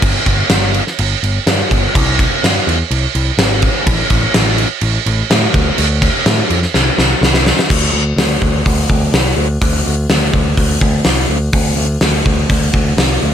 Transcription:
0.02 G1, kick, crash
0.26 G1, kick, crash
0.50 G1, snare, crash
0.74 crash
0.87 snare
0.99 G1, crash
1.23 G1, crash
1.47 G2, snare, crash
1.71 G1, kick, crash
1.95 C2, kick, crash
2.19 kick, crash
2.44 G2, snare, crash
2.67 E2, crash
2.91 C2, crash
3.15 C2, crash
3.38 G#1, snare, crash
3.62 kick, crash
3.86 A1, kick, crash
4.10 A1, kick, crash
4.34 A1, snare, crash
4.58 crash
4.81 A1, crash
5.06 A1, crash
5.30 A2, snare, crash
5.54 D2, kick, crash
5.78 D2, crash
6.02 kick, crash
6.26 A2, snare, crash
6.50 F2, crash
6.63 snare
6.74 C2, snare
6.98 C2, snare
7.21 C2, snare
7.34 snare
7.46 snare
7.59 snare
7.70 D2, kick, crash
7.92 D2
8.16 D2, snare, open hi-hat
8.42 D2, kick
8.66 D2, kick, open hi-hat
8.90 D2, kick
9.12 C2, snare, open hi-hat
9.37 D2
9.61 D2, kick, open hi-hat
9.86 D2
10.09 D2, snare, open hi-hat
10.33 D2, kick
10.57 D2, kick, open hi-hat
10.81 D2, kick
11.05 C2, snare, open hi-hat
11.28 D2
11.53 D2, kick, open hi-hat
11.76 D2
12.01 D2, snare, open hi-hat
12.26 D2, kick
12.49 D2, kick, open hi-hat
12.73 D2, kick
12.97 C2, snare, open hi-hat
13.22 D2

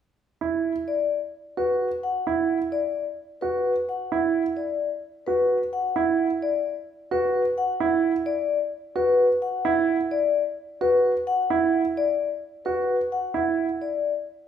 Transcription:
0.41 E4
0.88 D5
1.57 F#4 B4
2.03 F#5
2.27 E4
2.72 D5
3.41 F#4 B4
3.89 F#5
4.12 E4
4.57 D5
5.26 F#4 B4
5.73 F#5
5.96 E4
6.42 D5
7.11 F#4 B4
7.58 F#5
7.80 E4
8.26 D5
8.96 F#4 B4
9.42 F#5
9.65 E4
10.11 D5
10.81 F#4 B4
11.27 F#5
11.50 E4
11.97 D5
12.65 F#4 B4
13.12 F#5
13.34 E4
13.82 D5

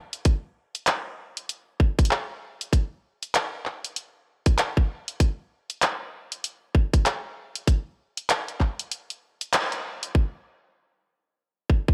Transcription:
0.13 closed hi-hat
0.25 kick, closed hi-hat
0.75 closed hi-hat
0.87 clap, closed hi-hat
1.37 closed hi-hat
1.49 closed hi-hat
1.80 kick
1.99 kick, closed hi-hat
2.05 closed hi-hat
2.11 clap
2.61 closed hi-hat
2.73 kick, closed hi-hat
3.23 closed hi-hat
3.35 clap, closed hi-hat
3.66 clap
3.84 closed hi-hat
3.96 closed hi-hat
4.46 kick, closed hi-hat
4.58 clap, closed hi-hat
4.77 kick
5.08 closed hi-hat
5.20 kick, closed hi-hat
5.70 closed hi-hat
5.82 clap, closed hi-hat
6.32 closed hi-hat
6.44 closed hi-hat
6.75 kick
6.93 kick, closed hi-hat
7.06 clap, closed hi-hat
7.55 closed hi-hat
7.67 kick, closed hi-hat
8.17 closed hi-hat
8.30 clap, closed hi-hat
8.48 closed hi-hat
8.60 kick, clap
8.79 closed hi-hat
8.91 closed hi-hat
9.10 closed hi-hat
9.41 closed hi-hat
9.53 clap, closed hi-hat
9.72 closed hi-hat
10.03 closed hi-hat
10.15 kick
11.70 kick
11.88 kick

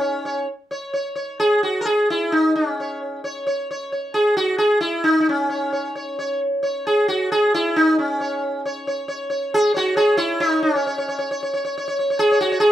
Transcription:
Already playing: C#4
0.00 C#5
0.25 C#5
0.71 C#5
0.93 C#5
1.16 C#5
1.40 G#4
1.63 F#4
1.81 A#4
1.85 G#4
2.10 E4
2.32 D#4
2.56 C#4
2.80 C#5
3.24 C#5
3.47 C#5
3.71 C#5
3.92 C#5
4.14 G#4
4.37 F#4
4.58 G#4
4.81 E4
5.04 D#4
5.20 D#4
5.29 C#4
5.49 C#5
5.73 C#5
5.95 C#5
6.19 C#5
6.63 C#5
6.87 G#4
7.08 F#4
7.32 G#4
7.54 E4
7.76 D#4
7.99 C#4
8.20 C#5
8.65 C#5
8.87 C#5
9.08 C#5
9.30 C#5
9.54 G#4
9.74 F#4 C#5
9.96 G#4 C#5
10.17 E4 C#5
10.40 D#4 C#5
10.63 C#4
10.75 C#5
10.87 C#5
10.98 C#5
11.08 C#5
11.19 C#5
11.31 C#5
11.43 C#5
11.54 C#5
11.65 C#5
11.78 C#5
11.88 C#5
11.99 C#5
12.10 C#5
12.19 G#4
12.32 C#5
12.41 F#4
12.52 C#5
12.60 G#4

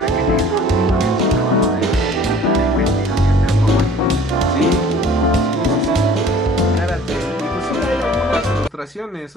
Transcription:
0.08 D2 F3 C4 E4 A4, kick, ride
0.18 C2
0.27 A1 D3 F3 A3 C4 E4, kick
0.38 E2, kick, hi-hat pedal, ride
0.50 G#4
0.57 F#3 C4 E4 A4, ride
0.69 F#2, kick, ride
0.89 E3 A3 C4 F#4, kick
1.00 A2, kick, hi-hat pedal, ride
1.19 D#3 F#3 G3 A3 B3 D#4 F#4, muted upright bass stroke, snare, ride
1.31 B2, kick, ride
1.50 D#3 G3 A3 B3 F#4
1.61 F#2, hi-hat pedal
1.77 E4
1.81 D#3 A3 B3 G4, snare
1.93 E2 F3 B3 D4 A4, kick, crash
2.12 E3 B3 D4 G4, ride
2.24 A1 E3 B3 D4 G4, kick, hi-hat pedal, ride
2.43 E3 G3 B3 D4 E4 G4, muted upright bass stroke
2.55 B1, kick, ride
2.74 D3 E3 G3 B3 D4 A4
2.86 G1, kick, hi-hat pedal, ride
3.05 E3 F#3 A#3 C#4, ride
3.17 F#1, kick, ride
3.48 G#1, kick, hi-hat pedal, ride
3.67 E3 A#3 C4 C#4 F#4, snare, ride
3.79 A#1, kick, ride
3.98 E3 A#3 C4 C#4 F#4
4.10 C2, kick, hi-hat pedal, ride
4.29 A3 C4 D4 F4, ride
4.41 F2, kick, ride
4.59 D3 F3 A3 C4 D4 F4 A4, snare
4.72 E2, kick, hi-hat pedal, ride
4.91 E3 A3 C4 G4, ride
5.02 D2 A3 C4 D4 F4, kick, ride
5.21 D3 F3 A3 C4 F4
5.34 A2, kick, hi-hat pedal, ride
5.53 F3 A3 C4 E4, ride
5.64 B2 C#3 D3 F#3 A3 B3 C#4 D4 E4, kick, ride
5.83 A3 C#4 D4 E4, muted upright bass stroke, ride
5.95 G#2, kick, hi-hat pedal, ride
6.15 F3 B3 D4 A4, snare
6.26 G2, kick, ride
6.46 kick
6.57 F2 D3 G3 A3 B3 F4, kick, hi-hat pedal, ride
6.77 ride
6.88 C2, kick, ride
6.98 B1
7.08 G1 G3 D4 E4 B4, snare, ride
7.19 B1, hi-hat pedal
7.39 B3 E4 G4 D5, ride
7.51 G1, kick
7.62 snare
7.70 D3 G3 B3 C4 D4 E4 C5, snare
7.82 B1, kick, hi-hat pedal, ride
8.01 A#3 E4 G4 D5, ride
8.13 E1, kick, ride
8.32 D4 G4 A#4 E5, snare
8.44 G1 A3 D4 F#4 C5, kick, hi-hat pedal, ride
8.55 snare
8.63 D4, ride

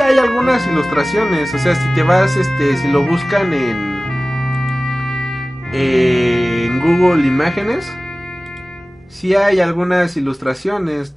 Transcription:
Already playing: D#1 D#2 A3 C4 F4 C#5
0.40 C#2 C#3 F3 C5
0.45 A#3 F4
0.95 A#4
1.51 C2 C3 G#4
2.11 C5
2.72 F3 C4 F4 A#4
3.07 G4
3.39 G#4
4.03 C2 C3 G3 E4
4.09 A#3 G4
5.63 F1 F4
5.71 C2
5.77 F3
5.84 G#3
5.90 C4
5.97 F4

